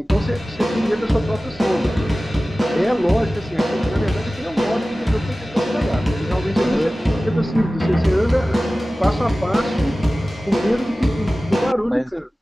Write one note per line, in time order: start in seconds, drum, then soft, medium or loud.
0.10 kick loud
0.10 crash medium
0.35 crash medium
0.60 snare loud
0.60 crash medium
0.85 crash medium
1.10 kick loud
1.10 crash medium
1.35 crash medium
1.60 snare loud
1.60 crash medium
1.84 kick medium
1.84 crash medium
1.97 kick medium
1.97 snare soft
2.10 kick loud
2.10 crash medium
2.34 kick medium
2.34 crash medium
2.59 snare loud
2.59 crash medium
2.84 crash medium
3.09 kick loud
3.09 crash medium
3.34 crash medium
3.59 snare loud
3.59 crash medium
3.83 kick medium
3.83 crash medium
3.96 kick medium
3.96 snare soft
4.08 kick loud
4.08 crash medium
4.33 crash medium
4.57 snare loud
4.57 crash medium
4.82 crash medium
4.94 snare soft
5.07 kick loud
5.07 crash medium
5.32 crash medium
5.56 snare loud
5.56 crash medium
5.81 kick medium
5.81 crash medium
5.94 kick medium
6.06 kick loud
6.06 crash medium
6.31 kick medium
6.31 crash medium
6.56 snare loud
6.56 crash medium
6.81 crash medium
6.94 snare soft
7.05 kick loud
7.05 snare medium
7.30 high tom medium
7.43 high tom medium
7.55 mid tom medium
7.80 floor tom loud
7.93 floor tom medium
8.04 kick loud
8.04 ride medium
8.29 kick medium
8.29 ride medium
8.54 snare loud
8.54 ride medium
8.80 ride medium
9.04 kick loud
9.04 ride medium
9.29 kick medium
9.29 ride medium
9.54 snare loud
9.54 ride loud
9.78 kick medium
9.78 ride medium
10.03 kick loud
10.03 ride medium
10.28 ride medium
10.52 snare loud
10.52 ride loud
10.78 ride medium
11.03 kick loud
11.03 ride medium
11.28 kick medium
11.28 ride medium
11.52 snare loud
11.52 ride medium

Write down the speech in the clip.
Então você, você tem medo da sua própria sombra. É lógico, assim, aqui, na verdade aquele é o modo que aquele jogo foi feito para ser jogado. Que realmente ali eu- você tem medo assim, você, você anda eh, passo a passo com medo do, que, do, do barulho, Mas cara.